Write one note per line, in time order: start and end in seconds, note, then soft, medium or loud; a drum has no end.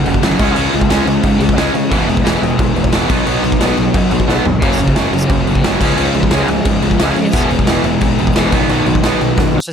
0.00 0.38 F#3 medium
0.00 0.40 A#3 medium
0.00 0.39 C#4 medium
0.00 0.38 F#4 medium
0.06 0.17 F#1 medium
0.06 0.20 F#2 medium
0.06 0.21 C#3 medium
0.06 crash medium
0.14 kick medium
0.21 0.34 F#1 medium
0.21 0.38 F#2 medium
0.21 0.38 C#3 loud
0.21 0.39 F#3 loud
0.21 snare loud
0.21 crash medium
0.39 0.50 C#2 medium
0.39 0.55 C#3 medium
0.39 0.55 G#3 loud
0.39 0.56 C#4 loud
0.39 0.91 F4 loud
0.39 kick loud
0.39 crash loud
0.56 0.67 C#2 medium
0.56 0.72 C#3 medium
0.56 0.73 G#3 medium
0.56 0.73 C#4 medium
0.56 crash medium
0.73 0.84 C#2 medium
0.73 0.89 C#3 medium
0.73 0.89 G#3 medium
0.73 crash medium
0.81 kick loud
0.90 1.01 C#2 medium
0.90 1.05 C#3 medium
0.90 1.06 G#3 medium
0.90 1.07 C#4 medium
0.90 1.75 F4 medium
0.90 snare loud
0.90 crash medium
1.06 1.17 C#2 medium
1.06 1.21 C#3 medium
1.06 1.22 G#3 medium
1.06 crash medium
1.22 1.34 G#2 medium
1.22 1.38 C#3 medium
1.22 1.38 G#3 medium
1.22 kick loud
1.22 crash medium
1.39 1.50 C#2 medium
1.39 1.55 C#3 medium
1.39 1.55 G#3 medium
1.39 crash medium
1.49 kick medium
1.56 1.68 C#2 medium
1.56 1.72 C#3 medium
1.56 1.72 G#3 loud
1.56 1.74 C#4 loud
1.56 snare loud
1.56 crash medium
1.73 1.89 C#3 medium
1.73 1.94 C#3 loud
1.73 1.89 G#3 medium
1.73 crash medium
1.90 2.02 E1 medium
1.90 2.07 E2 medium
1.90 2.07 B2 loud
1.90 2.07 E3 medium
1.90 2.08 G#3 loud
1.90 2.08 B3 loud
1.90 2.40 E4 loud
1.90 kick loud
1.90 crash medium
2.08 2.18 E1 medium
2.08 2.23 E2 medium
2.08 2.24 B2 medium
2.08 2.23 E3 medium
2.08 2.24 G#3 medium
2.08 crash medium
2.17 kick medium
2.24 2.36 E1 medium
2.24 2.41 E2 medium
2.24 2.41 B2 loud
2.24 2.40 E3 medium
2.24 2.40 G#3 medium
2.24 2.42 B3 loud
2.24 snare loud
2.24 crash medium
2.41 2.53 E1 medium
2.41 2.57 E2 medium
2.41 2.58 B2 medium
2.41 2.56 E3 medium
2.41 2.57 G#3 medium
2.41 3.09 B3 medium
2.41 3.09 E4 medium
2.41 crash medium
2.58 2.69 B1 loud
2.58 2.74 E2 medium
2.58 2.75 B2 medium
2.58 2.73 E3 medium
2.58 2.73 G#3 medium
2.58 kick loud
2.58 crash medium
2.74 2.87 E1 medium
2.74 2.91 E2 medium
2.74 2.92 B2 medium
2.74 2.91 E3 medium
2.74 2.91 G#3 medium
2.74 crash medium
2.84 kick medium
2.92 3.04 E1 medium
2.92 3.09 E2 medium
2.92 3.08 B2 loud
2.92 3.09 E3 medium
2.92 3.09 G#3 loud
2.92 3.09 B3 loud
2.92 snare loud
2.92 crash medium
3.09 3.20 B1 medium
3.09 3.25 B2 medium
3.09 3.26 F#3 loud
3.09 3.26 B3 loud
3.09 3.61 D#4 loud
3.09 kick loud
3.09 crash loud
3.27 3.37 B1 medium
3.27 3.42 B2 medium
3.27 3.42 F#3 medium
3.27 3.44 B3 medium
3.27 crash medium
3.43 3.53 B1 medium
3.43 3.58 B2 medium
3.43 3.59 F#3 medium
3.43 crash medium
3.52 kick medium
3.59 3.70 B1 medium
3.59 3.76 B2 medium
3.59 3.77 F#3 loud
3.59 3.77 B3 loud
3.59 4.45 D#4 medium
3.59 snare loud
3.59 crash medium
3.77 3.88 B1 medium
3.77 3.93 B2 medium
3.77 3.93 F#3 medium
3.77 crash medium
3.94 4.05 F#2 medium
3.94 4.10 B2 medium
3.94 4.10 F#3 medium
3.94 kick loud
3.94 crash medium
4.11 4.21 B1 medium
4.11 4.26 B2 medium
4.11 4.27 F#3 medium
4.11 crash medium
4.20 kick medium
4.27 4.39 B1 medium
4.27 4.43 B2 loud
4.27 4.44 F#3 loud
4.27 4.45 B3 loud
4.27 snare medium
4.45 4.56 G#1 medium
4.45 4.60 B2 medium
4.45 4.61 F#3 medium
4.45 floor tom medium
4.61 4.73 F#1 medium
4.61 4.78 F#2 medium
4.61 4.78 C#3 medium
4.61 4.79 F#3 medium
4.61 5.11 A#3 loud
4.61 5.12 C#4 loud
4.61 kick loud
4.61 crash medium
4.78 4.89 F#1 medium
4.78 4.95 F#2 medium
4.78 4.95 C#3 medium
4.78 crash medium
4.88 kick medium
4.96 5.06 F#1 loud
4.96 5.12 F#2 medium
4.96 5.13 C#3 medium
4.96 5.13 F#3 loud
4.96 snare loud
4.96 crash medium
5.12 5.22 F#1 medium
5.12 5.29 F#2 medium
5.12 5.29 C#3 medium
5.12 5.80 F#3 medium
5.12 5.80 A#3 medium
5.12 5.79 C#4 medium
5.12 crash medium
5.29 5.40 C#2 medium
5.29 5.46 F#2 medium
5.29 5.46 C#3 medium
5.29 kick loud
5.29 crash medium
5.47 5.58 F#1 medium
5.47 5.62 F#2 medium
5.47 5.62 C#3 medium
5.47 crash medium
5.55 kick medium
5.63 5.75 F#1 loud
5.63 5.80 F#2 medium
5.63 5.80 C#3 loud
5.63 5.80 F#3 loud
5.63 snare loud
5.63 crash medium
5.81 5.91 C#2 loud
5.81 5.96 C#3 medium
5.81 5.96 F3 loud
5.81 5.97 G#3 loud
5.81 5.97 C#4 loud
5.81 6.32 C#4 loud
5.81 kick loud
5.81 crash loud
5.97 6.08 C#2 medium
5.97 6.14 C#3 medium
5.97 6.14 F3 medium
5.97 6.14 G#3 medium
5.97 6.14 C#4 loud
5.97 crash medium
6.14 6.25 C#2 medium
6.14 6.30 C#3 medium
6.14 6.31 F3 medium
6.14 6.30 G#3 medium
6.14 crash medium
6.23 kick medium
6.31 6.42 C#2 medium
6.31 6.47 C#3 medium
6.31 6.48 F3 loud
6.31 6.48 G#3 loud
6.31 6.48 C#4 loud
6.31 7.17 C#4 medium
6.31 snare loud
6.31 crash medium
6.48 6.59 C#2 medium
6.48 6.64 C#3 medium
6.48 6.64 F3 medium
6.48 6.64 G#3 medium
6.48 crash medium
6.65 6.76 G#2 medium
6.65 6.81 C#3 medium
6.65 6.81 F3 medium
6.65 6.81 G#3 medium
6.65 kick loud
6.65 crash medium
6.82 6.93 C#2 medium
6.82 6.98 C#3 medium
6.82 6.98 F3 medium
6.82 6.98 G#3 medium
6.82 crash medium
6.91 kick medium
6.99 7.10 C#2 medium
6.99 7.15 C#3 medium
6.99 7.15 F3 loud
6.99 7.16 G#3 loud
6.99 7.16 C#4 loud
6.99 snare loud
6.99 crash medium
7.16 7.31 C#3 medium
7.16 7.26 C#3 medium
7.16 7.32 F3 medium
7.16 7.32 G#3 medium
7.16 crash medium
7.33 7.44 E1 medium
7.33 7.49 E2 medium
7.33 7.49 B2 loud
7.33 7.50 E3 medium
7.33 7.50 G#3 medium
7.33 7.50 B3 medium
7.33 7.82 E4 loud
7.33 kick loud
7.33 crash medium
7.50 7.61 E1 medium
7.50 7.66 E2 medium
7.50 7.67 B2 medium
7.50 7.66 E3 medium
7.50 7.67 G#3 medium
7.50 crash medium
7.59 kick medium
7.67 7.78 E1 medium
7.67 7.83 E2 medium
7.67 7.84 B2 medium
7.67 7.83 E3 medium
7.67 7.84 G#3 loud
7.67 7.84 B3 loud
7.67 snare loud
7.67 crash medium
7.84 7.94 E1 medium
7.84 8.00 E2 medium
7.84 8.01 B2 medium
7.84 8.00 E3 medium
7.84 8.00 G#3 medium
7.84 8.52 B3 medium
7.84 8.51 E4 medium
7.84 crash medium
8.01 8.12 B1 loud
8.01 8.17 E2 medium
8.01 8.17 B2 medium
8.01 8.17 E3 medium
8.01 8.17 G#3 medium
8.01 kick loud
8.01 crash medium
8.18 8.28 E1 medium
8.18 8.34 E2 medium
8.18 8.34 B2 medium
8.18 8.35 E3 medium
8.18 8.34 G#3 medium
8.18 crash medium
8.27 kick medium
8.35 8.53 E1 medium
8.35 8.51 E2 medium
8.35 8.50 B2 medium
8.35 8.51 E3 loud
8.35 8.52 G#3 loud
8.35 8.52 B3 loud
8.35 snare loud
8.35 crash medium
8.52 8.63 B1 medium
8.52 8.68 B2 loud
8.52 8.69 D#3 loud
8.52 8.69 F#3 loud
8.52 8.69 B3 loud
8.52 9.04 B3 loud
8.52 9.04 D#4 loud
8.52 kick loud
8.52 crash loud
8.69 8.80 B1 medium
8.69 8.86 B2 medium
8.69 8.86 D#3 loud
8.69 8.86 F#3 medium
8.69 8.86 B3 loud
8.69 crash medium
8.86 8.97 B1 medium
8.86 9.02 B2 medium
8.86 9.02 D#3 medium
8.86 9.01 F#3 medium
8.86 crash medium
8.95 kick medium
9.03 9.14 B1 medium
9.03 9.19 B2 medium
9.03 9.20 D#3 loud
9.03 9.20 F#3 loud
9.03 9.20 B3 loud
9.03 9.60 B3 medium
9.03 9.60 D#4 medium
9.03 snare loud
9.03 crash medium
9.21 9.31 B1 medium
9.21 9.36 B2 medium
9.21 9.36 D#3 medium
9.21 9.36 F#3 medium
9.21 crash medium
9.37 9.48 F#2 medium
9.37 9.52 B2 medium
9.37 9.53 D#3 medium
9.37 9.53 F#3 medium
9.37 kick loud
9.37 snare medium
9.54 9.60 B1 medium
9.54 9.60 B2 medium
9.54 9.60 D#3 medium
9.54 9.60 F#3 medium